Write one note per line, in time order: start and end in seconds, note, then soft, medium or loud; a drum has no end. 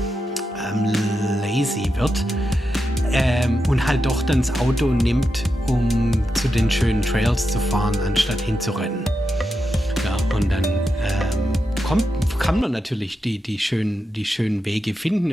0.00 1.81 G3 medium
0.00 1.81 F4 medium
0.00 5.41 G4 medium
0.00 1.81 A4 medium
0.00 3.61 B4 medium
0.00 9.02 G5 medium
0.95 snare loud
1.84 2.20 A1 loud
1.84 9.03 G3 medium
1.84 5.42 A3 medium
1.84 5.42 C4 medium
1.84 5.42 E4 medium
1.84 kick loud
1.84 closed hi-hat medium
2.07 closed hi-hat medium
2.18 2.37 A2 loud
2.30 closed hi-hat medium
2.35 2.51 A1 loud
2.52 2.76 A1 loud
2.52 kick medium
2.52 closed hi-hat medium
2.75 2.96 C2 loud
2.75 snare loud
2.75 closed hi-hat medium
2.97 3.19 A1 loud
2.97 closed hi-hat medium
3.20 3.63 E2 loud
3.20 kick medium
3.20 closed hi-hat medium
3.42 closed hi-hat medium
3.65 4.12 A1 loud
3.65 5.44 C5 medium
3.65 kick loud
3.65 closed hi-hat medium
3.87 closed hi-hat medium
4.10 4.32 C2 loud
4.10 closed hi-hat medium
4.33 4.98 A1 loud
4.33 kick medium
4.33 closed hi-hat medium
4.55 snare loud
4.55 closed hi-hat medium
4.77 closed hi-hat medium
5.00 5.22 A1 loud
5.00 kick medium
5.00 closed hi-hat medium
5.23 5.44 A1 loud
5.23 kick medium
5.23 closed hi-hat medium
5.45 6.10 G1 loud
5.45 9.03 G3 medium
5.45 9.03 F4 medium
5.45 7.24 F4 medium
5.45 9.03 A4 medium
5.45 9.03 B4 medium
5.45 kick loud
5.45 closed hi-hat medium
5.68 closed hi-hat medium
5.90 closed hi-hat medium
6.13 6.48 G1 loud
6.13 kick medium
6.13 closed hi-hat medium
6.35 snare loud
6.35 closed hi-hat medium
6.47 6.58 A1 loud
6.58 6.80 G1 loud
6.58 closed hi-hat medium
6.81 7.24 G1 loud
6.81 kick medium
6.81 closed hi-hat medium
7.03 closed hi-hat medium
7.26 8.57 G1 loud
7.26 9.05 G4 medium
7.26 kick loud
7.26 closed hi-hat medium
7.48 closed hi-hat medium
7.71 closed hi-hat medium
7.94 closed hi-hat medium
8.16 snare loud
8.16 closed hi-hat soft
8.24 closed hi-hat medium
8.31 closed hi-hat medium
8.38 closed hi-hat medium
9.06 9.42 A1 loud
9.06 12.61 G3 medium
9.06 12.61 A3 medium
9.06 12.61 C4 medium
9.06 12.61 E4 medium
9.06 12.61 G4 medium
9.06 12.61 C5 medium
9.06 9.70 D5 loud
9.06 12.61 B5 loud
9.06 kick loud
9.06 closed hi-hat medium
9.29 closed hi-hat medium
9.40 9.58 A2 loud
9.40 cross-stick loud
9.51 closed hi-hat medium
9.57 9.73 A1 loud
9.74 9.98 A1 loud
9.74 10.60 C5 medium
9.74 kick medium
9.74 closed hi-hat medium
9.96 10.18 C2 loud
9.96 snare loud
9.96 closed hi-hat medium
10.19 10.41 A1 loud
10.19 closed hi-hat medium
10.31 cross-stick loud
10.42 10.85 E2 loud
10.42 kick medium
10.42 closed hi-hat medium
10.64 10.85 D5 medium
10.64 closed hi-hat medium
10.87 11.33 A1 loud
10.87 kick loud
10.87 closed hi-hat medium
11.09 closed hi-hat medium
11.21 cross-stick loud
11.32 11.53 C2 loud
11.32 closed hi-hat medium
11.55 12.19 A1 loud
11.55 kick medium
11.55 closed hi-hat medium
11.77 snare loud
11.77 closed hi-hat medium
11.99 closed hi-hat medium
12.22 12.44 A1 loud
12.22 kick medium
12.22 closed hi-hat medium
12.44 12.61 A1 loud
12.44 12.61 C5 medium
12.44 kick medium
12.44 closed hi-hat medium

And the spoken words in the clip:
ähm, lazy wird ähm, und halt doch dann das Auto nimmt, um zu den schönen Trails zu fahren, anstatt hinzurennen. Ja, und dann ähm, kommt, kann man natürlich die, die, schönen, die schönen Wege finden